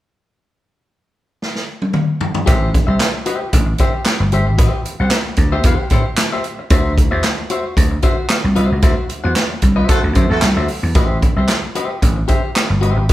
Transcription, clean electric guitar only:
2.46 G4 C5 E5
2.74 muted clean electric guitar stroke
2.87 G4 C5 E5
3.14 muted clean electric guitar stroke
3.26 G4 C5 E5
3.40 muted clean electric guitar stroke
3.66 muted clean electric guitar stroke
3.80 G4 C5 E5
3.94 muted clean electric guitar stroke
4.20 muted clean electric guitar stroke
4.33 G4 C5 E5
4.47 muted clean electric guitar stroke
4.58 G4 C5 E5
4.73 muted clean electric guitar stroke
4.85 muted clean electric guitar stroke
5.00 G4 C5 F#5
5.11 muted clean electric guitar stroke
5.25 muted clean electric guitar stroke
5.52 G4 C5 E5
5.65 G4 C5 F#5
5.79 muted clean electric guitar stroke
5.92 G4 C5 E5
6.06 muted clean electric guitar stroke
6.19 muted clean electric guitar stroke
6.32 G4 C5 E5
6.45 muted clean electric guitar stroke
6.59 muted clean electric guitar stroke
6.71 F#4 C5 E5
6.98 muted clean electric guitar stroke
7.11 F#4 C5 E5
7.38 muted clean electric guitar stroke
7.50 F#4 C5 E5
7.65 muted clean electric guitar stroke
7.91 muted clean electric guitar stroke
8.03 F#4 C5 E5
8.17 muted clean electric guitar stroke
8.44 muted clean electric guitar stroke
8.56 F#4 C5 E5
8.71 muted clean electric guitar stroke
8.83 F#4 C5 E5
8.96 muted clean electric guitar stroke
9.09 muted clean electric guitar stroke
9.24 F#4 C5 F#5
9.36 muted clean electric guitar stroke
9.49 muted clean electric guitar stroke
9.76 F#4 C5 E5
9.89 F#4 C5 F#5
10.03 muted clean electric guitar stroke
10.15 F#4 C5 E5
10.29 muted clean electric guitar stroke
10.43 muted clean electric guitar stroke
10.57 F#4 C5 E5
10.69 muted clean electric guitar stroke
10.83 muted clean electric guitar stroke
10.96 G4 C5 E5
11.23 muted clean electric guitar stroke
11.37 G4 C5 E5
11.63 muted clean electric guitar stroke
11.75 G4 C5 E5
11.90 muted clean electric guitar stroke
12.16 muted clean electric guitar stroke
12.28 G4 C5 E5
12.43 muted clean electric guitar stroke
12.69 muted clean electric guitar stroke
12.81 G4 C5 E5
12.97 muted clean electric guitar stroke

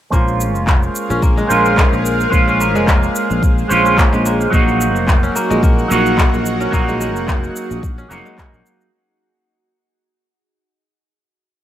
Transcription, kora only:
0.13 A#3
1.10 C#4
1.22 A#3
1.37 G#3
1.50 A#3
2.48 C#4
2.60 A#3
2.75 G#3
2.88 A#3
3.85 C#4
3.98 A#3
4.13 G#3
4.25 A#3
5.23 C#4
5.36 A#3
5.50 G#3
5.63 A#3
6.60 C#4
6.73 A#3
6.88 G#3
7.01 A#3
7.98 C#4
8.11 A#3
8.25 G#3
8.38 A#3

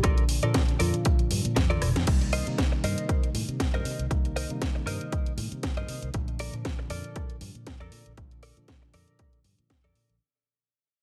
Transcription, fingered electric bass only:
0.04 A#1
0.43 A#2
0.80 F2
1.31 G2
1.45 A#2
1.56 F2
1.82 F1
1.96 F2
2.07 C2
2.47 C3
2.83 G2
3.34 A2
3.48 C3
3.73 G2
3.85 C3
3.99 C2
4.11 C2
4.49 C3
4.86 G2
5.37 A2
5.52 C3
5.77 G2
5.88 C3
6.02 C2
6.14 A#1
6.53 A#2
6.90 F2
7.41 G2
7.55 A#2
7.80 F2
7.92 A#2
8.06 A#1
8.18 A#1
8.57 A#2
8.94 F2
9.44 G2
9.59 A#2
9.84 F2
9.95 A#2
10.09 A#1

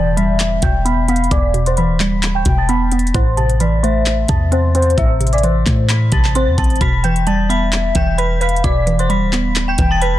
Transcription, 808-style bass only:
Already playing: E1
0.63 E1
1.31 E1
1.89 D1
2.46 E1
3.14 A1
4.29 E2
4.98 A1
5.66 A2
6.12 A1
6.47 E2
6.58 A1
6.81 E1
7.95 E1
8.64 E1
9.22 D1
9.79 E1

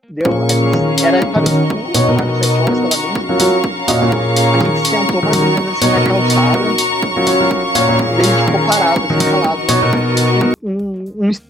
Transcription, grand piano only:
0.25 A#2 C#4 F4 G#4 A#4
0.73 D#3 C#4 F4 G#4 A#4
1.36 D#3 C#4 D#4 F#4 A#4
1.46 D#3 C#4 D#4 F#4 A#4
1.94 B2 B3 D#4 F#4 C#5
2.08 B2 B3 D#4 F#4 A#4
2.19 B3 D#4 F#4 A#4
2.67 B3 D#4 F#4 A#4
3.29 F#3 C#4 F4 F#4 A#4
3.40 F#3 C#4 F4 F#4 A#4
3.88 A#2 C#4 F4 F#4 D#5
4.02 A#2 C#4 F4 F#4 A#4
4.12 A#2 C#4 F4 G#4 A#4
4.61 D#3 C#4 F4 G#4 A#4
5.23 D#3 C#4 D#4 F#4 A#4
5.33 D#3 C#4 D#4 F#4 A#4
5.82 B2 B3 D#4 F#4 C#5
5.95 B2 B3 D#4 F#4 A#4
6.06 B2 B3 D#4 F#4 A#4
6.54 B3 D#4 F#4 A#4
7.16 F#3 C#4 F4 F#4 A#4
7.27 F#3 C#4 F4 F#4 C#5
7.40 F#3 C#4 F4 F#4 A#4
7.75 A#2 C#4 F4 F#4 C#5
7.89 A#2 C#4 F4 F#4 C#5
7.99 A#2 C#4 F4 G#4 A#4
8.48 D#3 C#4 F4 G#4 A#4
9.10 D#3 C#4 D#4 F#4 A#4
9.20 D#3 C#4 D#4 F#4 A#4
9.69 B2 B3 D#4 F#4 C#5
9.82 B2 B3 D#4 F#4 A#4
9.93 B2 B3 D#4 F#4 A#4
10.41 B3 D#4 F#4 A#4

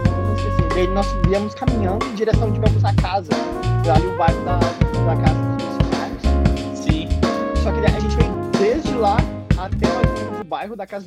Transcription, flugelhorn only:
0.08 C#5
3.32 D#4
3.54 F#4
3.84 G#4
3.98 A#4
4.18 C5
4.49 C#5
4.62 C5
4.82 A#4
5.15 C#4
7.24 C#5
7.68 A#4
7.90 G#4
8.34 F4
9.86 C5
10.30 G#4

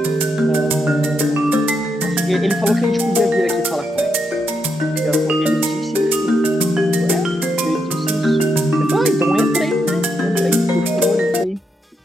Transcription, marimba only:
Already playing: G4
0.05 A4
0.22 D#3
0.38 G4
0.55 D#3
0.87 D3
1.03 A#4
1.36 D4
1.52 A4
1.68 A3
1.85 A4
2.02 A#4
2.17 F3
2.34 A4
2.51 F3
2.84 A#3
3.00 G5
3.32 A#4
3.48 F5
3.65 F4
3.82 D5
3.99 D#5
4.15 A#4
4.31 D5
4.48 A#3
4.80 D#3
4.96 C5
5.30 D#4
5.46 A#4
5.63 A#3
5.96 A4
6.13 D#4
6.28 G4
6.44 D#3
6.77 F3
6.93 A#4
7.25 F4
7.42 C5
7.58 C4
7.91 D#4
8.07 D#3
8.23 G4
8.40 D#3
8.73 D4
8.89 G4
9.22 D4
9.39 A4
9.55 A3
9.88 F4
10.04 F3
10.20 A4
10.35 F3
10.69 A#3
10.86 D#5
11.19 A#4
11.36 F5

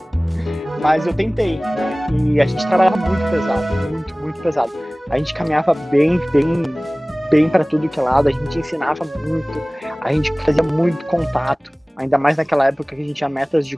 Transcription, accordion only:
0.64 G#4 B4
0.82 G#4 B4
0.96 B4 D5
1.60 D#5 F#5
1.75 C#5 F#5
1.92 F#5 A5
2.56 D#5 F#5
2.72 B4 F#5
3.03 B4 E5
3.91 A4
4.07 G#4
4.76 B4
5.09 C#5
5.25 D#5
5.60 E5
5.75 F#5
5.93 C#5
6.08 B4
6.60 D5
6.75 E5
7.08 D#5
7.61 C#5
7.77 B4
7.96 C#5
8.12 B4
8.83 D#5
9.00 C#5
9.16 C5
9.83 E5
10.02 B4
10.15 A4
10.82 C#5
11.15 D#5

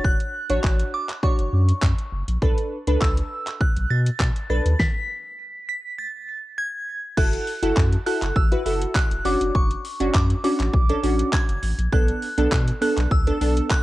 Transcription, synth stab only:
Already playing: D4 F#4 C#5
0.50 D4 F#4 C#5
1.23 D4 F#4 C#5
2.42 D4 A4 B4
2.87 D4 A4 B4
4.50 D4 A4 B4
7.17 E4 F#4 A4
7.62 E4 F#4 A4
8.06 E4 F#4 A4
8.52 E4 F#4 B4
8.66 E4 F#4 A4
9.25 C#4 D4 F#4
10.00 C#4 D4 F#4
10.44 C#4 D4 F#4
10.89 C#4 D4 A4
11.03 C#4 D4 F#4
11.92 B3 D4 A4
12.38 B3 D4 A4
12.81 B3 D4 A4
13.27 B3 D4 A4
13.41 B3 D4 A4

